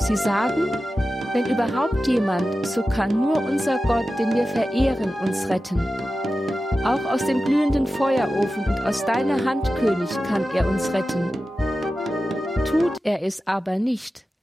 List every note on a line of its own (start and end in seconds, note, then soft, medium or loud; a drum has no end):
0.01 0.29 G1 medium
0.01 0.07 F5 medium
0.01 davul low medium
0.08 0.15 D#5 medium
0.16 0.92 F5 loud
0.24 0.70 G3 medium
0.24 0.41 A#3 medium
0.24 0.41 D4 medium
0.24 0.41 G4 medium
0.24 davul high medium
0.38 davul high soft
0.48 0.76 D2 loud
0.48 davul high medium
0.62 davul high soft
0.72 1.01 G3 medium
0.72 0.89 A#3 soft
0.72 0.89 D4 medium
0.72 0.89 G4 medium
0.72 davul high medium
0.97 1.25 C2 medium
0.97 1.65 G5 loud
0.97 davul low loud
1.11 davul high soft
1.19 1.67 G3 medium
1.19 1.36 C4 medium
1.19 1.37 D#4 medium
1.19 1.37 G4 medium
1.19 davul high medium
1.35 davul high soft
1.45 1.73 G2 medium
1.45 davul high medium
1.59 1.68 C5 soft
1.59 davul high soft
1.68 1.97 G3 medium
1.68 1.85 C4 soft
1.68 1.85 D#4 soft
1.68 1.85 G4 medium
1.68 1.92 A#4 medium
1.68 davul high medium
1.82 davul high soft
1.92 2.21 C2 loud
1.92 2.18 C5 medium
1.92 davul low medium
2.16 2.63 G3 medium
2.16 2.33 C4 medium
2.16 2.33 D#4 medium
2.16 2.33 G4 medium
2.16 2.41 D5 medium
2.16 davul high medium
2.29 davul high soft
2.39 2.68 G2 loud
2.39 2.65 D#5 medium
2.39 davul high medium
2.53 davul high soft
2.64 3.11 G3 medium
2.64 2.81 C4 soft
2.64 2.81 D#4 soft
2.64 2.81 G4 medium
2.64 2.86 F5 medium
2.64 davul high medium
2.87 3.16 C2 medium
2.87 davul low loud
3.10 3.57 G3 medium
3.10 3.29 C4 medium
3.10 3.29 D#4 medium
3.10 3.29 G4 medium
3.10 davul high medium
3.24 davul high soft
3.35 3.65 G2 medium
3.35 3.60 G5 loud
3.35 davul high medium
3.48 davul high soft
3.59 3.89 G3 medium
3.59 3.76 C4 medium
3.59 3.76 D#4 soft
3.59 3.77 G4 medium
3.59 3.84 G#5 medium
3.59 davul high medium
3.84 4.13 G1 loud
3.84 4.09 A#5 loud
3.84 davul low medium
4.07 4.54 G3 medium
4.07 4.24 A#3 medium
4.07 4.25 D4 medium
4.07 4.25 G4 medium
4.07 4.57 G#5 medium
4.07 davul high medium
4.21 davul high soft
4.31 4.60 G1 loud
4.31 davul high medium
4.45 davul high soft
4.56 4.85 G3 medium
4.56 4.72 A#3 soft
4.56 4.73 D4 soft
4.56 4.73 G4 medium
4.56 4.77 G5 loud
4.56 davul high medium
4.79 5.09 F1 loud
4.79 4.98 G5 medium
4.79 davul low medium
4.92 davul high soft
4.97 5.04 A#5 medium
5.04 5.51 G#3 medium
5.04 5.21 C4 medium
5.04 5.21 F4 medium
5.04 5.21 G#4 medium
5.04 5.49 G#5 medium
5.04 davul high medium
5.16 davul high soft
5.27 5.57 G2 loud
5.27 davul high medium
5.40 davul high soft
5.51 5.81 G#3 medium
5.51 5.69 C4 medium
5.51 5.70 F4 medium
5.51 5.70 G#4 medium
5.51 davul high medium
5.65 davul high soft
5.75 6.05 C2 medium
5.75 6.26 F5 medium
5.75 davul low loud
5.99 6.47 G3 medium
5.99 6.17 C4 medium
5.99 6.18 D#4 medium
5.99 6.18 G4 medium
5.99 davul high medium
6.13 davul high soft
6.24 6.53 G2 loud
6.24 6.50 D#5 medium
6.24 davul high medium
6.38 davul high soft
6.48 6.95 G3 medium
6.48 6.66 C4 medium
6.48 6.66 D#4 soft
6.48 6.66 G4 medium
6.48 6.74 F5 medium
6.48 davul high medium
6.72 7.02 C2 medium
6.72 davul low loud
6.76 7.24 G5 loud
6.96 7.44 G3 medium
6.96 7.13 C4 medium
6.96 7.14 D#4 medium
6.96 7.14 G4 medium
6.96 davul high medium
7.10 davul high soft
7.21 7.50 G2 loud
7.21 7.46 A#5 loud
7.21 davul high medium
7.35 davul high soft
7.45 7.75 G3 medium
7.45 7.62 C4 medium
7.45 7.62 D#4 medium
7.45 7.63 G4 medium
7.45 7.68 C6 loud
7.45 davul high medium
7.69 7.98 G1 loud
7.69 davul low medium
7.93 8.41 G3 medium
7.93 8.10 A#3 medium
7.93 8.11 D4 medium
7.93 8.11 G4 medium
7.93 8.10 A#5 loud
7.93 davul high medium
8.07 davul high soft
8.12 8.18 A#5 medium
8.17 8.47 D2 loud
8.17 8.52 G#5 loud
8.17 davul high medium
8.31 davul high soft
8.42 8.72 G3 medium
8.42 8.59 A#3 medium
8.42 8.60 D4 soft
8.42 8.60 G4 medium
8.42 davul high medium
8.51 8.68 G5 medium
8.66 8.96 C2 medium
8.66 8.84 F5 loud
8.66 davul low loud
8.84 9.00 D#5 loud
8.90 9.39 G3 medium
8.90 9.08 C4 medium
8.90 9.08 D#4 medium
8.90 9.09 G4 medium
9.00 9.07 D5 medium
9.00 davul high soft
9.14 9.45 G2 loud
9.14 9.38 C5 medium
9.14 davul high medium
9.28 davul high soft
9.39 9.69 G3 medium
9.39 9.57 C4 medium
9.39 9.57 D#4 medium
9.39 9.57 G4 medium
9.39 davul high medium
9.63 9.94 F2 loud
9.63 9.76 C4 medium
9.63 9.78 C5 loud
9.63 davul low medium
9.76 9.86 D#4 medium
9.76 9.89 D#5 medium
9.76 davul high soft
9.87 10.36 G#3 medium
9.87 10.06 C4 medium
9.87 10.00 F4 medium
9.87 10.06 F4 medium
9.87 10.06 G#4 medium
9.87 10.01 F5 loud
9.87 davul high medium
10.00 10.12 D#4 medium
10.00 10.12 D#5 medium
10.11 10.42 C2 loud
10.11 10.35 C#4 medium
10.11 10.37 C#5 medium
10.11 davul high medium
10.35 10.85 G#3 medium
10.35 10.54 C4 soft
10.35 10.50 C4 medium
10.35 10.55 F4 soft
10.35 10.55 G#4 medium
10.35 10.51 C5 medium
10.35 davul high medium
10.49 10.60 C#4 medium
10.49 10.60 C#5 medium
10.49 davul high soft
10.60 10.91 F2 loud
10.60 11.30 C4 medium
10.60 11.30 C5 medium
10.60 davul low loud
10.85 11.32 G#3 medium
10.85 11.03 C4 medium
10.85 11.03 F4 medium
10.85 11.03 G#4 medium
10.85 davul high medium
11.09 11.40 C2 loud
11.09 davul high medium
11.33 11.64 G#3 medium
11.33 11.51 C4 medium
11.33 11.52 F4 medium
11.33 11.52 G#4 medium
11.33 davul high medium
11.47 davul high soft
11.58 11.89 D#2 loud
11.58 11.82 D#4 medium
11.58 11.84 D#5 medium
11.58 davul low medium
11.72 davul high soft
11.82 12.30 G3 medium
11.82 12.00 A#3 medium
11.82 12.00 D#4 medium
11.82 11.90 G4 medium
11.82 12.00 G4 medium
11.82 11.89 G5 medium
11.82 davul high medium
11.97 12.07 F4 medium
11.97 12.08 F5 medium
12.06 12.37 A#1 loud
12.06 12.31 D#4 medium
12.06 12.31 D#5 medium
12.06 davul high medium
12.31 12.79 G3 medium
12.31 12.49 A#3 medium
12.31 12.49 D#4 medium
12.31 12.44 D#4 medium
12.31 12.49 G4 medium
12.31 12.46 D#5 medium
12.31 davul high medium
12.45 12.55 F4 medium
12.45 12.56 F5 medium
12.45 davul high soft
12.56 12.86 D#2 loud
12.56 12.80 D#4 medium
12.56 12.82 D#5 loud
12.56 davul low medium
12.69 davul high soft
12.80 12.98 G3 medium
12.80 12.98 A#3 medium
12.80 12.94 C#4 medium
12.80 12.98 D#4 medium
12.80 12.98 G4 medium
12.80 12.93 C#5 medium
12.80 davul high medium
12.93 davul high soft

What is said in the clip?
Sie sagen, wenn überhaupt jemand, so kann nur unser Gott, den wir verehren, uns retten. Auch aus dem glühenden Feuerofen und aus deiner Hand, König, kann er uns retten. Tut er es aber nicht,